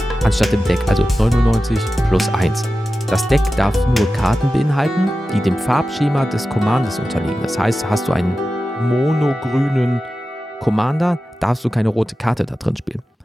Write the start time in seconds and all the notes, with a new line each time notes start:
Already playing: E1
0.00 A4
0.10 cross-stick
0.21 B1 B4, kick, closed hi-hat
0.43 finger snap, snare, closed hi-hat
0.54 E2
0.65 B1 A4, closed hi-hat
0.76 closed hi-hat
0.87 E1 G4, kick, closed hi-hat
1.10 E1, kick, open hi-hat
1.32 A1 F#4, kick, closed hi-hat
1.53 G4, closed hi-hat
1.76 A2 A4, closed hi-hat
1.81 closed hi-hat
1.87 A1, closed hi-hat
1.92 closed hi-hat
1.98 A2 G4, kick, closed hi-hat
2.20 G4, finger snap, snare, closed hi-hat
2.42 closed hi-hat
2.64 A4, closed hi-hat
2.86 closed hi-hat
2.93 closed hi-hat
3.01 closed hi-hat
3.08 F#4, closed hi-hat
3.15 closed hi-hat
3.23 closed hi-hat
3.30 A1 G4, kick, closed hi-hat
3.38 closed hi-hat
3.45 closed hi-hat
3.52 A4, closed hi-hat
3.63 cross-stick
3.74 E2 B4, kick, closed hi-hat
3.96 finger snap, snare, closed hi-hat
4.07 A2
4.18 A1 A4, closed hi-hat
4.26 closed hi-hat
4.33 closed hi-hat
4.41 G4
4.84 E3 G3 F#4 E5 F#5
5.07 G3 G4
5.29 B3 A4
5.51 E4 G4
5.73 G4
5.95 E4
6.17 B3 A4
6.39 G3
6.61 E3 F#4
6.83 G3 G4
7.05 B3 A4
7.27 E4 B4
7.50 F#4
7.71 E4 A4
7.93 B3 G4
8.15 G3
8.31 G3
8.36 B3 E4 G4 E5 F#5
8.44 G4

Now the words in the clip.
anstatt im Deck, also 99 plus 1. Das Deck darf nur Karten beinhalten, die dem Farbschema des Commanders unterliegen. Das heißt, hast du einen monogrünen Commander, darfst du keine rote Karte da drin spielen.